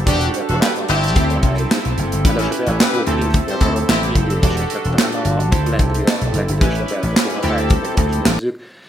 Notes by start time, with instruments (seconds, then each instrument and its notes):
0.06 slap bass E1, horn section B3 D4 G4, analog polysynth D4 F#4 G4 A4, kick, closed hi-hat
0.21 closed hi-hat
0.34 closed hi-hat
0.48 slap bass E1, horn section D4 F#4 A4, closed hi-hat
0.61 horn section B3 G4 B4, snare, clap
0.76 closed hi-hat
0.88 slap bass G1, horn section C4 E4 G4, closed hi-hat
1.04 closed hi-hat
1.15 slap bass D2, analog polysynth C4 E4 G4 A4, kick, closed hi-hat
1.30 closed hi-hat
1.43 slap bass C2, kick, closed hi-hat
1.58 closed hi-hat
1.71 snare, clap
1.85 slap bass B1, closed hi-hat
1.98 slap bass F#1, closed hi-hat
2.12 slap bass G1, closed hi-hat
2.25 slap bass A1, analog polysynth C#4 E4 G4 B4, kick, closed hi-hat
2.39 horn section C#4 E4 A4, closed hi-hat
2.52 closed hi-hat
2.67 slap bass A1, horn section G4 A4 C#5, closed hi-hat
2.79 horn section E4 G4 B4, snare, clap
2.94 closed hi-hat
3.06 slap bass D2, analog polysynth C4 E4 G4 A4, closed hi-hat
3.21 closed hi-hat
3.34 kick, closed hi-hat
3.48 horn section G4 A4 C5, closed hi-hat
3.61 slap bass D2, horn section C4 E4 A4, kick, closed hi-hat
3.76 closed hi-hat
3.88 slap bass A1, horn section C4 E4 G4, snare, clap
4.03 closed hi-hat
4.15 slap bass F#1, kick, closed hi-hat
4.30 closed hi-hat
4.42 slap bass E1, analog polysynth D4 F#4 G4 A4, kick, closed hi-hat
4.57 closed hi-hat
4.70 closed hi-hat
4.85 slap bass E1, closed hi-hat
4.98 snare, clap
5.12 closed hi-hat
5.25 slap bass G1, closed hi-hat
5.40 closed hi-hat
5.51 slap bass D2, analog polysynth C4 E4 G4 A4, kick, closed hi-hat
5.66 closed hi-hat
5.79 slap bass C2, kick, closed hi-hat
5.94 closed hi-hat
6.08 snare, clap
6.21 slap bass B1, closed hi-hat
6.34 slap bass F#1, closed hi-hat
6.48 slap bass G1, closed hi-hat
6.61 slap bass A1, analog polysynth C#4 E4 G4 B4, kick, closed hi-hat
6.75 closed hi-hat
6.88 closed hi-hat
7.03 slap bass A1, closed hi-hat
7.16 snare, clap
7.30 closed hi-hat
7.42 slap bass D2, analog polysynth C4 E4 G4 A4, closed hi-hat
7.58 closed hi-hat
7.70 kick, closed hi-hat
7.84 closed hi-hat
7.97 slap bass D2, kick, closed hi-hat
8.13 closed hi-hat
8.26 slap bass A1, snare, clap